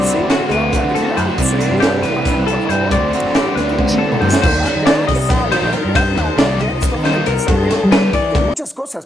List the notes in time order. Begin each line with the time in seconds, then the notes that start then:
Already playing: D3 A3 C4 D5
0.05 A3 C4 F#4, closed hi-hat
0.10 E4
0.18 A1
0.27 D3 A3 C4 F#4, snare, closed hi-hat
0.50 D2 A3 C4 F#4 B4, closed hi-hat
0.71 D3 A3 C4 F#4, kick, closed hi-hat
0.83 D3
0.93 A2 D3 A3 C4 F#4 A4, closed hi-hat
1.15 F#2 D3 A3 C4 E4 F#4 C5, closed hi-hat
1.26 F#4
1.37 C2 C3 E3 G3 C4 E4 D5, kick, closed hi-hat
1.48 A3
1.60 G3 C4 E4 F#4, closed hi-hat
1.70 G2
1.80 C3 E3 G3 C4 D4 G4, snare, closed hi-hat
1.84 E4
2.02 A1 E3 C4 E4 B4, snare, closed hi-hat
2.07 G3
2.25 E3 G3 C4 E4, kick, closed hi-hat
2.36 C2
2.46 G2 C3 E3 G3 C4 E4 A4, closed hi-hat
2.67 G2 E3 G3 C4 D4 E4 C5, closed hi-hat
2.89 D2 D3 A3 C4 F#4 D5, kick, closed hi-hat
3.12 A3 C4 F#4, closed hi-hat
3.23 A1
3.33 D3 A3 C4 E4 F#4 G4, snare, closed hi-hat
3.55 D2 G3 A3 C4 F#4 B4, snare, closed hi-hat
3.76 D3 A3 C4 F#4, kick, high tom
3.88 D3, high tom
3.98 A2 A3 C4 F#4 A4
4.03 D3
4.12 mid tom
4.20 G2 D3 A3 C4 F#4 G4 C5, floor tom
4.33 snare
4.42 D#2 C5, muted overdriven electric guitar stroke, kick, crash
4.64 muted overdriven electric guitar stroke, snare, ride
4.76 D#3
4.85 D#3 G3 A#3 D#4 D5, snare, ride
5.07 C3 D#5, muted overdriven electric guitar stroke, kick, snare, ride
5.28 A#1, muted overdriven electric guitar stroke, kick, snare, ride
5.50 D#3 G3 A#3 D#4 C5, ride
5.62 A#1
5.72 A#4, muted overdriven electric guitar stroke, ride
5.85 G2
5.94 C5, muted overdriven electric guitar stroke, kick, ride
6.15 D#2, muted overdriven electric guitar stroke, ride
6.37 C2 D#3 G3 A#3 D#4 D5, snare, ride
6.60 D#5, muted overdriven electric guitar stroke, ride
6.71 C2
6.82 muted overdriven electric guitar stroke, kick, ride
6.95 D#3
7.03 D#3 G3 A#3 D#4 C5, snare, ride
7.26 C2 A#4, muted overdriven electric guitar stroke, ride
7.47 G2 A4, muted overdriven electric guitar stroke, kick, ride
7.69 muted overdriven electric guitar stroke, snare, ride
7.83 G3
7.91 D3 G3 B3 D4 B4, snare, ride
8.13 E3 D5, muted overdriven electric guitar stroke, kick, ride
8.34 D2, muted overdriven electric guitar stroke, kick, ride